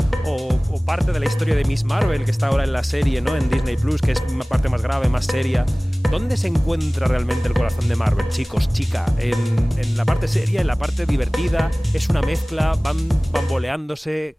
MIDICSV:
0, 0, Header, 1, 3, 480
1, 0, Start_track
1, 0, Tempo, 504202
1, 478, Time_signature, 4, 2, 24, 8
1, 13060, End_track
2, 0, Start_track
2, 0, Title_t, "Sub bass"
2, 0, Program_c, 0, 38
2, 0, Note_on_c, 0, 40, 97
2, 313, Note_off_c, 0, 40, 0
2, 478, Note_on_c, 0, 40, 95
2, 912, Note_off_c, 0, 40, 0
2, 958, Note_on_c, 0, 45, 93
2, 2352, Note_off_c, 0, 45, 0
2, 2398, Note_on_c, 0, 38, 96
2, 4154, Note_off_c, 0, 38, 0
2, 4319, Note_on_c, 0, 38, 98
2, 4753, Note_off_c, 0, 38, 0
2, 4799, Note_on_c, 0, 42, 94
2, 6193, Note_off_c, 0, 42, 0
2, 6238, Note_on_c, 0, 40, 98
2, 7994, Note_off_c, 0, 40, 0
2, 8158, Note_on_c, 0, 40, 97
2, 8593, Note_off_c, 0, 40, 0
2, 8637, Note_on_c, 0, 45, 93
2, 10032, Note_off_c, 0, 45, 0
2, 10077, Note_on_c, 0, 36, 97
2, 11833, Note_off_c, 0, 36, 0
2, 11997, Note_on_c, 0, 36, 99
2, 12432, Note_off_c, 0, 36, 0
2, 12476, Note_on_c, 0, 40, 96
2, 12957, Note_off_c, 0, 40, 0
2, 13060, End_track
3, 0, Start_track
3, 0, Title_t, "Drums"
3, 0, Note_on_c, 9, 36, 119
3, 0, Note_on_c, 9, 45, 87
3, 0, Note_on_c, 9, 69, 93
3, 93, Note_off_c, 9, 36, 0
3, 93, Note_off_c, 9, 45, 0
3, 95, Note_off_c, 9, 69, 0
3, 123, Note_on_c, 9, 37, 94
3, 124, Note_on_c, 9, 69, 50
3, 218, Note_off_c, 9, 37, 0
3, 219, Note_off_c, 9, 69, 0
3, 238, Note_on_c, 9, 69, 89
3, 334, Note_off_c, 9, 69, 0
3, 363, Note_on_c, 9, 42, 54
3, 364, Note_on_c, 9, 69, 49
3, 458, Note_off_c, 9, 42, 0
3, 459, Note_off_c, 9, 69, 0
3, 478, Note_on_c, 9, 36, 118
3, 479, Note_on_c, 9, 69, 94
3, 573, Note_off_c, 9, 36, 0
3, 574, Note_off_c, 9, 69, 0
3, 605, Note_on_c, 9, 45, 76
3, 606, Note_on_c, 9, 69, 53
3, 700, Note_off_c, 9, 45, 0
3, 701, Note_off_c, 9, 69, 0
3, 720, Note_on_c, 9, 69, 51
3, 815, Note_off_c, 9, 69, 0
3, 844, Note_on_c, 9, 42, 53
3, 845, Note_on_c, 9, 69, 53
3, 939, Note_off_c, 9, 42, 0
3, 940, Note_off_c, 9, 69, 0
3, 958, Note_on_c, 9, 36, 119
3, 959, Note_on_c, 9, 69, 96
3, 1053, Note_off_c, 9, 36, 0
3, 1055, Note_off_c, 9, 69, 0
3, 1085, Note_on_c, 9, 42, 42
3, 1087, Note_on_c, 9, 69, 55
3, 1180, Note_off_c, 9, 42, 0
3, 1182, Note_off_c, 9, 69, 0
3, 1199, Note_on_c, 9, 37, 96
3, 1200, Note_on_c, 9, 69, 98
3, 1294, Note_off_c, 9, 37, 0
3, 1295, Note_off_c, 9, 69, 0
3, 1325, Note_on_c, 9, 42, 52
3, 1326, Note_on_c, 9, 69, 52
3, 1420, Note_off_c, 9, 42, 0
3, 1421, Note_off_c, 9, 69, 0
3, 1438, Note_on_c, 9, 36, 117
3, 1439, Note_on_c, 9, 69, 53
3, 1533, Note_off_c, 9, 36, 0
3, 1534, Note_off_c, 9, 69, 0
3, 1564, Note_on_c, 9, 36, 64
3, 1564, Note_on_c, 9, 42, 43
3, 1565, Note_on_c, 9, 69, 92
3, 1659, Note_off_c, 9, 36, 0
3, 1659, Note_off_c, 9, 42, 0
3, 1660, Note_off_c, 9, 69, 0
3, 1678, Note_on_c, 9, 69, 53
3, 1773, Note_off_c, 9, 69, 0
3, 1802, Note_on_c, 9, 42, 52
3, 1804, Note_on_c, 9, 69, 52
3, 1898, Note_off_c, 9, 42, 0
3, 1899, Note_off_c, 9, 69, 0
3, 1916, Note_on_c, 9, 37, 99
3, 1917, Note_on_c, 9, 69, 94
3, 1918, Note_on_c, 9, 36, 120
3, 2011, Note_off_c, 9, 37, 0
3, 2012, Note_off_c, 9, 69, 0
3, 2014, Note_off_c, 9, 36, 0
3, 2043, Note_on_c, 9, 69, 53
3, 2138, Note_off_c, 9, 69, 0
3, 2155, Note_on_c, 9, 45, 73
3, 2157, Note_on_c, 9, 69, 92
3, 2251, Note_off_c, 9, 45, 0
3, 2252, Note_off_c, 9, 69, 0
3, 2281, Note_on_c, 9, 42, 52
3, 2283, Note_on_c, 9, 69, 53
3, 2377, Note_off_c, 9, 42, 0
3, 2378, Note_off_c, 9, 69, 0
3, 2396, Note_on_c, 9, 69, 92
3, 2398, Note_on_c, 9, 36, 121
3, 2491, Note_off_c, 9, 69, 0
3, 2493, Note_off_c, 9, 36, 0
3, 2521, Note_on_c, 9, 69, 56
3, 2616, Note_off_c, 9, 69, 0
3, 2635, Note_on_c, 9, 69, 53
3, 2731, Note_off_c, 9, 69, 0
3, 2761, Note_on_c, 9, 42, 52
3, 2762, Note_on_c, 9, 69, 56
3, 2856, Note_off_c, 9, 42, 0
3, 2857, Note_off_c, 9, 69, 0
3, 2876, Note_on_c, 9, 69, 96
3, 2879, Note_on_c, 9, 36, 126
3, 2971, Note_off_c, 9, 69, 0
3, 2974, Note_off_c, 9, 36, 0
3, 3001, Note_on_c, 9, 42, 42
3, 3003, Note_on_c, 9, 69, 54
3, 3097, Note_off_c, 9, 42, 0
3, 3098, Note_off_c, 9, 69, 0
3, 3115, Note_on_c, 9, 37, 96
3, 3117, Note_on_c, 9, 69, 97
3, 3211, Note_off_c, 9, 37, 0
3, 3212, Note_off_c, 9, 69, 0
3, 3242, Note_on_c, 9, 42, 54
3, 3243, Note_on_c, 9, 69, 53
3, 3244, Note_on_c, 9, 36, 64
3, 3337, Note_off_c, 9, 42, 0
3, 3338, Note_off_c, 9, 69, 0
3, 3339, Note_off_c, 9, 36, 0
3, 3356, Note_on_c, 9, 37, 95
3, 3358, Note_on_c, 9, 69, 55
3, 3359, Note_on_c, 9, 36, 119
3, 3452, Note_off_c, 9, 37, 0
3, 3453, Note_off_c, 9, 69, 0
3, 3454, Note_off_c, 9, 36, 0
3, 3482, Note_on_c, 9, 42, 41
3, 3483, Note_on_c, 9, 69, 93
3, 3577, Note_off_c, 9, 42, 0
3, 3578, Note_off_c, 9, 69, 0
3, 3596, Note_on_c, 9, 45, 88
3, 3598, Note_on_c, 9, 69, 54
3, 3691, Note_off_c, 9, 45, 0
3, 3693, Note_off_c, 9, 69, 0
3, 3723, Note_on_c, 9, 42, 53
3, 3724, Note_on_c, 9, 69, 56
3, 3818, Note_off_c, 9, 42, 0
3, 3819, Note_off_c, 9, 69, 0
3, 3836, Note_on_c, 9, 45, 90
3, 3838, Note_on_c, 9, 69, 96
3, 3839, Note_on_c, 9, 36, 124
3, 3931, Note_off_c, 9, 45, 0
3, 3933, Note_off_c, 9, 69, 0
3, 3934, Note_off_c, 9, 36, 0
3, 3962, Note_on_c, 9, 37, 92
3, 3964, Note_on_c, 9, 69, 55
3, 4058, Note_off_c, 9, 37, 0
3, 4059, Note_off_c, 9, 69, 0
3, 4078, Note_on_c, 9, 69, 93
3, 4174, Note_off_c, 9, 69, 0
3, 4203, Note_on_c, 9, 42, 49
3, 4204, Note_on_c, 9, 69, 55
3, 4298, Note_off_c, 9, 42, 0
3, 4299, Note_off_c, 9, 69, 0
3, 4318, Note_on_c, 9, 69, 90
3, 4319, Note_on_c, 9, 36, 119
3, 4413, Note_off_c, 9, 69, 0
3, 4414, Note_off_c, 9, 36, 0
3, 4443, Note_on_c, 9, 42, 30
3, 4443, Note_on_c, 9, 45, 86
3, 4444, Note_on_c, 9, 69, 52
3, 4538, Note_off_c, 9, 42, 0
3, 4538, Note_off_c, 9, 45, 0
3, 4539, Note_off_c, 9, 69, 0
3, 4559, Note_on_c, 9, 69, 53
3, 4654, Note_off_c, 9, 69, 0
3, 4683, Note_on_c, 9, 42, 53
3, 4684, Note_on_c, 9, 69, 53
3, 4778, Note_off_c, 9, 42, 0
3, 4780, Note_off_c, 9, 69, 0
3, 4799, Note_on_c, 9, 36, 125
3, 4799, Note_on_c, 9, 69, 97
3, 4894, Note_off_c, 9, 69, 0
3, 4895, Note_off_c, 9, 36, 0
3, 4923, Note_on_c, 9, 42, 43
3, 4924, Note_on_c, 9, 69, 53
3, 5018, Note_off_c, 9, 42, 0
3, 5019, Note_off_c, 9, 69, 0
3, 5038, Note_on_c, 9, 37, 89
3, 5039, Note_on_c, 9, 69, 95
3, 5133, Note_off_c, 9, 37, 0
3, 5134, Note_off_c, 9, 69, 0
3, 5164, Note_on_c, 9, 42, 54
3, 5165, Note_on_c, 9, 69, 54
3, 5259, Note_off_c, 9, 42, 0
3, 5261, Note_off_c, 9, 69, 0
3, 5279, Note_on_c, 9, 36, 124
3, 5281, Note_on_c, 9, 69, 53
3, 5374, Note_off_c, 9, 36, 0
3, 5376, Note_off_c, 9, 69, 0
3, 5404, Note_on_c, 9, 36, 63
3, 5404, Note_on_c, 9, 42, 42
3, 5405, Note_on_c, 9, 69, 94
3, 5499, Note_off_c, 9, 42, 0
3, 5500, Note_off_c, 9, 36, 0
3, 5501, Note_off_c, 9, 69, 0
3, 5519, Note_on_c, 9, 69, 52
3, 5614, Note_off_c, 9, 69, 0
3, 5644, Note_on_c, 9, 42, 54
3, 5646, Note_on_c, 9, 69, 51
3, 5740, Note_off_c, 9, 42, 0
3, 5741, Note_off_c, 9, 69, 0
3, 5758, Note_on_c, 9, 37, 89
3, 5759, Note_on_c, 9, 36, 120
3, 5759, Note_on_c, 9, 69, 93
3, 5853, Note_off_c, 9, 37, 0
3, 5854, Note_off_c, 9, 36, 0
3, 5854, Note_off_c, 9, 69, 0
3, 5885, Note_on_c, 9, 69, 55
3, 5980, Note_off_c, 9, 69, 0
3, 5998, Note_on_c, 9, 45, 78
3, 6000, Note_on_c, 9, 69, 96
3, 6093, Note_off_c, 9, 45, 0
3, 6095, Note_off_c, 9, 69, 0
3, 6124, Note_on_c, 9, 42, 53
3, 6126, Note_on_c, 9, 69, 53
3, 6220, Note_off_c, 9, 42, 0
3, 6221, Note_off_c, 9, 69, 0
3, 6239, Note_on_c, 9, 36, 115
3, 6240, Note_on_c, 9, 69, 86
3, 6334, Note_off_c, 9, 36, 0
3, 6335, Note_off_c, 9, 69, 0
3, 6365, Note_on_c, 9, 69, 52
3, 6460, Note_off_c, 9, 69, 0
3, 6480, Note_on_c, 9, 46, 83
3, 6481, Note_on_c, 9, 69, 53
3, 6575, Note_off_c, 9, 46, 0
3, 6577, Note_off_c, 9, 69, 0
3, 6605, Note_on_c, 9, 42, 56
3, 6607, Note_on_c, 9, 69, 52
3, 6701, Note_off_c, 9, 42, 0
3, 6702, Note_off_c, 9, 69, 0
3, 6719, Note_on_c, 9, 36, 117
3, 6719, Note_on_c, 9, 69, 93
3, 6814, Note_off_c, 9, 36, 0
3, 6814, Note_off_c, 9, 69, 0
3, 6844, Note_on_c, 9, 42, 44
3, 6845, Note_on_c, 9, 69, 50
3, 6939, Note_off_c, 9, 42, 0
3, 6940, Note_off_c, 9, 69, 0
3, 6957, Note_on_c, 9, 37, 92
3, 6957, Note_on_c, 9, 46, 77
3, 6958, Note_on_c, 9, 69, 94
3, 7052, Note_off_c, 9, 37, 0
3, 7052, Note_off_c, 9, 46, 0
3, 7053, Note_off_c, 9, 69, 0
3, 7084, Note_on_c, 9, 36, 60
3, 7084, Note_on_c, 9, 42, 56
3, 7085, Note_on_c, 9, 69, 52
3, 7179, Note_off_c, 9, 36, 0
3, 7179, Note_off_c, 9, 42, 0
3, 7180, Note_off_c, 9, 69, 0
3, 7196, Note_on_c, 9, 37, 85
3, 7197, Note_on_c, 9, 69, 52
3, 7199, Note_on_c, 9, 36, 117
3, 7291, Note_off_c, 9, 37, 0
3, 7293, Note_off_c, 9, 69, 0
3, 7294, Note_off_c, 9, 36, 0
3, 7323, Note_on_c, 9, 42, 44
3, 7324, Note_on_c, 9, 69, 89
3, 7418, Note_off_c, 9, 42, 0
3, 7419, Note_off_c, 9, 69, 0
3, 7436, Note_on_c, 9, 45, 96
3, 7436, Note_on_c, 9, 46, 83
3, 7437, Note_on_c, 9, 69, 53
3, 7531, Note_off_c, 9, 45, 0
3, 7531, Note_off_c, 9, 46, 0
3, 7532, Note_off_c, 9, 69, 0
3, 7562, Note_on_c, 9, 42, 55
3, 7563, Note_on_c, 9, 69, 52
3, 7657, Note_off_c, 9, 42, 0
3, 7658, Note_off_c, 9, 69, 0
3, 7675, Note_on_c, 9, 45, 96
3, 7676, Note_on_c, 9, 69, 92
3, 7679, Note_on_c, 9, 36, 118
3, 7770, Note_off_c, 9, 45, 0
3, 7771, Note_off_c, 9, 69, 0
3, 7774, Note_off_c, 9, 36, 0
3, 7801, Note_on_c, 9, 37, 90
3, 7803, Note_on_c, 9, 69, 51
3, 7897, Note_off_c, 9, 37, 0
3, 7898, Note_off_c, 9, 69, 0
3, 7915, Note_on_c, 9, 46, 74
3, 7916, Note_on_c, 9, 69, 91
3, 8010, Note_off_c, 9, 46, 0
3, 8011, Note_off_c, 9, 69, 0
3, 8041, Note_on_c, 9, 42, 55
3, 8042, Note_on_c, 9, 69, 51
3, 8136, Note_off_c, 9, 42, 0
3, 8137, Note_off_c, 9, 69, 0
3, 8158, Note_on_c, 9, 69, 87
3, 8159, Note_on_c, 9, 36, 112
3, 8253, Note_off_c, 9, 69, 0
3, 8254, Note_off_c, 9, 36, 0
3, 8281, Note_on_c, 9, 45, 86
3, 8283, Note_on_c, 9, 69, 51
3, 8377, Note_off_c, 9, 45, 0
3, 8378, Note_off_c, 9, 69, 0
3, 8396, Note_on_c, 9, 46, 89
3, 8397, Note_on_c, 9, 69, 50
3, 8491, Note_off_c, 9, 46, 0
3, 8492, Note_off_c, 9, 69, 0
3, 8521, Note_on_c, 9, 42, 57
3, 8523, Note_on_c, 9, 69, 50
3, 8617, Note_off_c, 9, 42, 0
3, 8618, Note_off_c, 9, 69, 0
3, 8637, Note_on_c, 9, 69, 90
3, 8638, Note_on_c, 9, 36, 114
3, 8732, Note_off_c, 9, 69, 0
3, 8733, Note_off_c, 9, 36, 0
3, 8763, Note_on_c, 9, 42, 45
3, 8764, Note_on_c, 9, 69, 50
3, 8858, Note_off_c, 9, 42, 0
3, 8859, Note_off_c, 9, 69, 0
3, 8876, Note_on_c, 9, 37, 91
3, 8876, Note_on_c, 9, 46, 81
3, 8877, Note_on_c, 9, 69, 91
3, 8971, Note_off_c, 9, 37, 0
3, 8971, Note_off_c, 9, 46, 0
3, 8972, Note_off_c, 9, 69, 0
3, 9002, Note_on_c, 9, 42, 57
3, 9003, Note_on_c, 9, 69, 50
3, 9097, Note_off_c, 9, 42, 0
3, 9098, Note_off_c, 9, 69, 0
3, 9116, Note_on_c, 9, 69, 53
3, 9118, Note_on_c, 9, 36, 111
3, 9212, Note_off_c, 9, 69, 0
3, 9213, Note_off_c, 9, 36, 0
3, 9242, Note_on_c, 9, 42, 45
3, 9244, Note_on_c, 9, 36, 57
3, 9244, Note_on_c, 9, 69, 87
3, 9338, Note_off_c, 9, 42, 0
3, 9339, Note_off_c, 9, 36, 0
3, 9339, Note_off_c, 9, 69, 0
3, 9357, Note_on_c, 9, 46, 86
3, 9359, Note_on_c, 9, 69, 50
3, 9452, Note_off_c, 9, 46, 0
3, 9454, Note_off_c, 9, 69, 0
3, 9482, Note_on_c, 9, 42, 59
3, 9484, Note_on_c, 9, 69, 52
3, 9578, Note_off_c, 9, 42, 0
3, 9579, Note_off_c, 9, 69, 0
3, 9595, Note_on_c, 9, 37, 87
3, 9596, Note_on_c, 9, 69, 88
3, 9598, Note_on_c, 9, 36, 118
3, 9690, Note_off_c, 9, 37, 0
3, 9691, Note_off_c, 9, 69, 0
3, 9693, Note_off_c, 9, 36, 0
3, 9722, Note_on_c, 9, 69, 52
3, 9817, Note_off_c, 9, 69, 0
3, 9834, Note_on_c, 9, 45, 83
3, 9834, Note_on_c, 9, 46, 76
3, 9836, Note_on_c, 9, 69, 91
3, 9930, Note_off_c, 9, 45, 0
3, 9930, Note_off_c, 9, 46, 0
3, 9931, Note_off_c, 9, 69, 0
3, 9960, Note_on_c, 9, 42, 57
3, 9961, Note_on_c, 9, 69, 49
3, 10055, Note_off_c, 9, 42, 0
3, 10056, Note_off_c, 9, 69, 0
3, 10075, Note_on_c, 9, 69, 85
3, 10078, Note_on_c, 9, 36, 110
3, 10171, Note_off_c, 9, 69, 0
3, 10173, Note_off_c, 9, 36, 0
3, 10201, Note_on_c, 9, 69, 51
3, 10296, Note_off_c, 9, 69, 0
3, 10316, Note_on_c, 9, 46, 91
3, 10317, Note_on_c, 9, 69, 49
3, 10411, Note_off_c, 9, 46, 0
3, 10412, Note_off_c, 9, 69, 0
3, 10442, Note_on_c, 9, 42, 59
3, 10443, Note_on_c, 9, 69, 50
3, 10537, Note_off_c, 9, 42, 0
3, 10538, Note_off_c, 9, 69, 0
3, 10556, Note_on_c, 9, 69, 88
3, 10557, Note_on_c, 9, 36, 112
3, 10651, Note_off_c, 9, 69, 0
3, 10653, Note_off_c, 9, 36, 0
3, 10681, Note_on_c, 9, 42, 46
3, 10682, Note_on_c, 9, 69, 50
3, 10776, Note_off_c, 9, 42, 0
3, 10778, Note_off_c, 9, 69, 0
3, 10795, Note_on_c, 9, 37, 92
3, 10795, Note_on_c, 9, 46, 82
3, 10796, Note_on_c, 9, 69, 89
3, 10890, Note_off_c, 9, 37, 0
3, 10890, Note_off_c, 9, 46, 0
3, 10892, Note_off_c, 9, 69, 0
3, 10923, Note_on_c, 9, 36, 59
3, 10923, Note_on_c, 9, 42, 59
3, 10924, Note_on_c, 9, 69, 48
3, 11018, Note_off_c, 9, 36, 0
3, 11018, Note_off_c, 9, 42, 0
3, 11019, Note_off_c, 9, 69, 0
3, 11036, Note_on_c, 9, 37, 88
3, 11037, Note_on_c, 9, 36, 110
3, 11037, Note_on_c, 9, 69, 51
3, 11131, Note_off_c, 9, 37, 0
3, 11132, Note_off_c, 9, 36, 0
3, 11132, Note_off_c, 9, 69, 0
3, 11161, Note_on_c, 9, 42, 47
3, 11162, Note_on_c, 9, 69, 87
3, 11256, Note_off_c, 9, 42, 0
3, 11258, Note_off_c, 9, 69, 0
3, 11275, Note_on_c, 9, 45, 92
3, 11275, Note_on_c, 9, 46, 93
3, 11277, Note_on_c, 9, 69, 50
3, 11371, Note_off_c, 9, 45, 0
3, 11371, Note_off_c, 9, 46, 0
3, 11372, Note_off_c, 9, 69, 0
3, 11401, Note_on_c, 9, 42, 57
3, 11402, Note_on_c, 9, 69, 50
3, 11496, Note_off_c, 9, 42, 0
3, 11498, Note_off_c, 9, 69, 0
3, 11515, Note_on_c, 9, 45, 98
3, 11516, Note_on_c, 9, 69, 87
3, 11517, Note_on_c, 9, 36, 112
3, 11610, Note_off_c, 9, 45, 0
3, 11611, Note_off_c, 9, 69, 0
3, 11612, Note_off_c, 9, 36, 0
3, 11642, Note_on_c, 9, 37, 90
3, 11643, Note_on_c, 9, 69, 50
3, 11737, Note_off_c, 9, 37, 0
3, 11738, Note_off_c, 9, 69, 0
3, 11756, Note_on_c, 9, 46, 78
3, 11758, Note_on_c, 9, 69, 84
3, 11852, Note_off_c, 9, 46, 0
3, 11853, Note_off_c, 9, 69, 0
3, 11883, Note_on_c, 9, 42, 56
3, 11885, Note_on_c, 9, 69, 49
3, 11979, Note_off_c, 9, 42, 0
3, 11980, Note_off_c, 9, 69, 0
3, 11997, Note_on_c, 9, 36, 111
3, 11997, Note_on_c, 9, 69, 86
3, 12092, Note_off_c, 9, 36, 0
3, 12092, Note_off_c, 9, 69, 0
3, 12122, Note_on_c, 9, 42, 33
3, 12122, Note_on_c, 9, 45, 84
3, 12123, Note_on_c, 9, 69, 51
3, 12217, Note_off_c, 9, 42, 0
3, 12217, Note_off_c, 9, 45, 0
3, 12218, Note_off_c, 9, 69, 0
3, 12234, Note_on_c, 9, 46, 92
3, 12235, Note_on_c, 9, 69, 51
3, 12329, Note_off_c, 9, 46, 0
3, 12331, Note_off_c, 9, 69, 0
3, 12360, Note_on_c, 9, 42, 58
3, 12362, Note_on_c, 9, 69, 51
3, 12455, Note_off_c, 9, 42, 0
3, 12457, Note_off_c, 9, 69, 0
3, 12477, Note_on_c, 9, 36, 115
3, 12477, Note_on_c, 9, 69, 92
3, 12572, Note_off_c, 9, 36, 0
3, 12572, Note_off_c, 9, 69, 0
3, 12601, Note_on_c, 9, 42, 46
3, 12602, Note_on_c, 9, 69, 50
3, 12696, Note_off_c, 9, 42, 0
3, 12697, Note_off_c, 9, 69, 0
3, 12715, Note_on_c, 9, 37, 97
3, 12715, Note_on_c, 9, 46, 84
3, 12716, Note_on_c, 9, 69, 91
3, 12810, Note_off_c, 9, 37, 0
3, 12810, Note_off_c, 9, 46, 0
3, 12811, Note_off_c, 9, 69, 0
3, 12841, Note_on_c, 9, 42, 57
3, 12842, Note_on_c, 9, 69, 49
3, 12936, Note_off_c, 9, 42, 0
3, 12937, Note_off_c, 9, 69, 0
3, 13060, End_track
0, 0, End_of_file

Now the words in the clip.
o, o parte de la historia de Miss Marvel, que está ahora en la serie, ¿no? En Disney Plus, que es una parte más grave, más seria. ¿Dónde se encuentra realmente el corazón de Marvel, chicos, chica? ¿En, en la parte seria, en la parte divertida? ¿Es una mezcla? ¿Van bamboleándose?